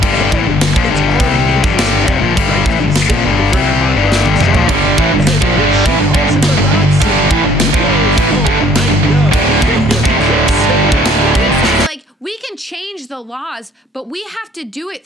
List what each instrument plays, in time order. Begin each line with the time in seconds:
0.02 picked electric bass G1, distorted electric guitar G2 D3 G3, kick, crash
0.32 picked electric bass A1, distorted electric guitar A2 E3, kick
0.46 picked electric bass G1, distorted electric guitar G2 D3
0.61 snare, crash
0.76 picked electric bass A#1, distorted electric guitar A#2 F3, kick
0.90 picked electric bass G1, distorted electric guitar G2 D3 G3
1.20 picked electric bass C2, distorted electric guitar C3 G3 C4, kick, crash
1.63 picked electric bass G1, distorted electric guitar G2 D3 G3, kick
1.79 snare, crash
2.07 picked electric bass F1, distorted electric guitar F2 C3, kick
2.20 picked electric bass A#1, distorted electric guitar A#2 F3
2.35 picked electric bass G1, distorted electric guitar G2 D3 G3, kick, crash
2.66 picked electric bass A1, distorted electric guitar A2 E3, kick
2.80 picked electric bass G1, distorted electric guitar G2 D3
2.95 snare, crash
3.10 picked electric bass A#1, distorted electric guitar A#2 F3, kick
3.25 picked electric bass G1, distorted electric guitar G2 D3 G3
3.53 picked electric bass C2, distorted electric guitar C3 G3 C4, kick, crash
3.96 picked electric bass G1, distorted electric guitar G2 D3 G3
4.12 snare
4.26 high tom
4.39 picked electric bass F1, distorted electric guitar F2 C3, mid tom
4.54 picked electric bass A#1, distorted electric guitar A#2 F3, floor tom
4.69 picked electric bass G1, distorted electric guitar G2 D3 G3, kick, crash
4.98 picked electric bass A1, distorted electric guitar A2 E3, kick
5.12 picked electric bass G1, distorted electric guitar G2 D3
5.27 snare, crash
5.42 picked electric bass A#1, distorted electric guitar A#2 F3, kick
5.56 picked electric bass G1, distorted electric guitar G2 D3 G3
5.85 picked electric bass A1, distorted electric guitar A2 E3, kick, crash
6.00 picked electric bass G1, distorted electric guitar G2 D3
6.14 picked electric bass G1, distorted electric guitar G2 D3, kick
6.29 picked electric bass G1, distorted electric guitar G2 D3
6.42 snare, crash
6.57 picked electric bass G1, distorted electric guitar G2 D3
6.72 picked electric bass G1, distorted electric guitar G2 D3
7.02 picked electric bass G1, distorted electric guitar G2 D3 G3, kick, crash
7.30 picked electric bass A1, distorted electric guitar A2 E3, kick
7.45 picked electric bass G1, distorted electric guitar G2 D3
7.60 snare, crash
7.74 picked electric bass A#1, distorted electric guitar A#2 F3, kick
7.87 picked electric bass G1, distorted electric guitar G2 D3 G3
8.18 picked electric bass A1, distorted electric guitar A2 E3, kick, crash
8.31 picked electric bass G1, distorted electric guitar G2 D3
8.47 picked electric bass G1, distorted electric guitar G2 D3, kick
8.61 picked electric bass G1, distorted electric guitar G2 D3
8.75 snare, crash
8.90 picked electric bass G1, distorted electric guitar G2 D3
9.04 picked electric bass G1, distorted electric guitar G2 D3
9.32 picked electric bass D1, distorted electric guitar D2 A2 D3, kick, crash
9.60 picked electric bass E1, distorted electric guitar E2 B2, kick
9.75 picked electric bass D1, distorted electric guitar D2 A2
9.91 snare, crash
10.03 picked electric bass F1, distorted electric guitar F2 C3, kick
10.18 picked electric bass D1, distorted electric guitar D2 A2 D3
10.47 picked electric bass G1, distorted electric guitar G2 D3 G3, kick, crash
10.89 picked electric bass D1, distorted electric guitar D2 A2 D3, kick
11.05 snare, crash
11.35 picked electric bass C2, distorted electric guitar C3 G3, kick
11.48 picked electric bass F1, distorted electric guitar F2 C3
11.64 picked electric bass D1, distorted electric guitar D2 A2 D3, snare
11.79 snare